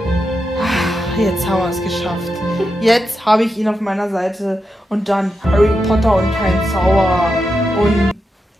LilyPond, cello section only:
\new Staff \with { instrumentName = "Cello section" } { \clef bass \time 4/4 \key f \mixolydian \tempo 4 = 89 f,16 f,16 r16 f,16 f,16 f,16 f,16 f,16 f,16 f,16 f,16 f,16 f,16 f,16 f,16 f,16 | r1 | \key a \minor a4 e'4 e'4. f'8 | }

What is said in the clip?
ah, jetzt haben wir es geschafft. Jetzt habe ich ihn auf meiner Seite und dann Harry Potter und kein Zauberer und